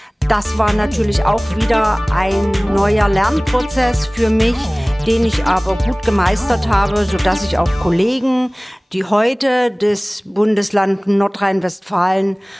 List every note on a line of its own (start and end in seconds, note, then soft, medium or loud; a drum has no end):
0.22 0.32 D3 medium
0.22 kick loud
0.22 closed hi-hat medium
0.34 closed hi-hat soft
0.45 0.64 D2 medium
0.45 0.55 D4 medium
0.45 0.55 A4 medium
0.45 0.55 D5 loud
0.45 open hi-hat loud
0.58 closed hi-hat soft
0.68 0.82 F3 medium
0.68 kick loud
0.68 clap loud
0.68 closed hi-hat medium
0.81 0.89 D2 loud
0.81 0.93 D4 loud
0.81 0.89 D4 medium
0.81 0.89 A4 medium
0.81 0.89 D5 medium
0.91 1.11 D2 medium
0.91 1.05 D3 medium
0.91 open hi-hat medium
1.04 1.16 C3 loud
1.04 closed hi-hat medium
1.15 1.21 D3 loud
1.15 1.30 D4 medium
1.15 1.30 A4 medium
1.15 1.30 D5 medium
1.15 kick loud
1.15 closed hi-hat medium
1.27 1.33 D3 loud
1.38 1.57 D2 medium
1.38 1.71 D4 medium
1.38 1.71 A4 medium
1.38 1.71 D5 medium
1.38 open hi-hat loud
1.50 1.54 F3 medium
1.50 closed hi-hat soft
1.61 1.71 D4 medium
1.61 kick loud
1.61 clap loud
1.61 closed hi-hat medium
1.74 1.80 D4 loud
1.74 1.82 D4 medium
1.74 1.82 A4 medium
1.74 1.82 D5 loud
1.74 closed hi-hat medium
1.84 2.04 A1 medium
1.84 open hi-hat medium
1.97 2.28 D4 medium
1.97 2.28 A4 medium
1.97 2.28 D5 loud
1.97 closed hi-hat soft
2.08 2.18 D3 loud
2.08 kick loud
2.08 closed hi-hat medium
2.20 closed hi-hat soft
2.31 2.50 D2 loud
2.31 2.41 D4 medium
2.31 2.41 F4 medium
2.31 2.41 A4 medium
2.31 2.41 D5 loud
2.31 open hi-hat loud
2.43 2.77 A4 medium
2.43 closed hi-hat soft
2.54 2.68 F3 medium
2.54 kick loud
2.54 clap loud
2.54 closed hi-hat medium
2.67 2.75 D2 medium
2.67 2.75 D4 medium
2.67 2.79 D4 loud
2.67 2.75 A4 medium
2.67 2.75 D5 medium
2.77 2.97 D2 medium
2.77 2.91 D3 medium
2.77 open hi-hat medium
2.90 3.02 C3 loud
2.90 closed hi-hat medium
3.01 3.08 D3 loud
3.01 3.16 D4 medium
3.01 3.16 A4 medium
3.01 3.16 D5 medium
3.01 kick loud
3.01 closed hi-hat medium
3.13 3.19 D3 loud
3.24 3.43 D2 medium
3.24 3.57 D4 medium
3.24 3.57 A4 medium
3.24 3.57 D5 medium
3.24 open hi-hat loud
3.36 3.40 F3 medium
3.36 closed hi-hat soft
3.47 3.58 D4 medium
3.47 kick loud
3.47 clap loud
3.47 closed hi-hat medium
3.60 3.68 D4 medium
3.60 3.66 D4 loud
3.60 3.68 A4 medium
3.60 3.68 D5 loud
3.60 closed hi-hat medium
3.70 3.90 A1 medium
3.70 open hi-hat medium
3.83 4.14 D4 medium
3.83 4.14 A4 medium
3.83 4.14 D5 loud
3.83 closed hi-hat soft
3.94 4.04 D3 loud
3.94 kick loud
3.94 closed hi-hat medium
4.06 closed hi-hat soft
4.17 4.36 D2 loud
4.17 4.27 D4 medium
4.17 4.27 A4 medium
4.17 4.27 D5 loud
4.17 open hi-hat loud
4.30 closed hi-hat soft
4.40 4.54 F3 medium
4.40 kick loud
4.40 clap loud
4.40 closed hi-hat medium
4.53 4.62 D2 medium
4.53 4.61 D4 medium
4.53 4.65 D4 loud
4.53 4.61 A4 medium
4.53 4.61 D5 medium
4.63 4.83 D2 medium
4.63 4.77 D3 medium
4.63 open hi-hat medium
4.76 4.88 C3 loud
4.76 closed hi-hat medium
4.87 4.94 D3 loud
4.87 5.02 D4 medium
4.87 5.02 A4 medium
4.87 5.02 D5 medium
4.87 kick loud
4.87 closed hi-hat medium
4.99 5.05 D3 loud
5.10 5.29 D2 medium
5.10 5.43 D4 medium
5.10 5.43 A4 medium
5.10 5.43 D5 medium
5.10 open hi-hat loud
5.23 5.26 F3 medium
5.23 closed hi-hat soft
5.33 5.44 D4 medium
5.33 kick loud
5.33 clap loud
5.33 closed hi-hat medium
5.46 5.52 D4 loud
5.46 5.54 D4 medium
5.46 5.54 A4 medium
5.46 5.54 D5 loud
5.46 closed hi-hat soft
5.56 5.76 A1 medium
5.56 open hi-hat medium
5.69 6.00 D4 loud
5.69 6.00 A4 medium
5.69 6.00 D5 loud
5.69 closed hi-hat soft
5.80 5.90 D3 loud
5.80 kick loud
5.80 closed hi-hat medium
5.92 closed hi-hat soft
6.03 6.22 D2 medium
6.03 6.13 D4 medium
6.03 6.13 A4 medium
6.03 6.13 D5 loud
6.03 open hi-hat loud
6.16 closed hi-hat soft
6.26 6.40 F3 medium
6.26 kick loud
6.26 clap loud
6.26 closed hi-hat medium
6.39 6.48 D2 loud
6.39 6.51 D4 loud
6.39 6.47 D4 medium
6.39 6.47 A4 medium
6.39 6.47 D5 medium
6.49 6.69 D2 loud
6.49 6.63 D3 medium
6.49 open hi-hat medium
6.62 6.74 C3 loud
6.62 closed hi-hat soft
6.73 6.80 D3 loud
6.73 6.88 D4 medium
6.73 6.88 A4 medium
6.73 6.88 D5 medium
6.73 kick loud
6.73 closed hi-hat medium
6.85 6.91 D3 loud
6.96 7.15 D2 medium
6.96 open hi-hat loud
7.08 7.12 F3 medium
7.08 7.23 D4 medium
7.08 7.23 A4 medium
7.08 7.23 D5 medium
7.08 closed hi-hat soft
7.19 7.30 D4 medium
7.19 kick loud
7.19 clap loud
7.19 closed hi-hat medium
7.32 7.40 D4 medium
7.32 7.38 D4 loud
7.32 7.40 A4 medium
7.32 7.40 D5 loud
7.32 closed hi-hat soft
7.42 7.62 D2 medium
7.42 open hi-hat medium
7.55 closed hi-hat soft
7.66 7.87 D2 medium
7.66 7.87 D3 medium
7.66 7.83 D4 medium
7.66 7.83 A4 medium
7.66 7.83 D5 medium
7.66 kick loud
7.66 crash medium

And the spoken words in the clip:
Das war natürlich auch wieder ein neuer Lernprozess für mich, den ich aber gut gemeistert habe, so dass ich auch Kollegen, die heute das Bundesland Nordrhein-Westfalen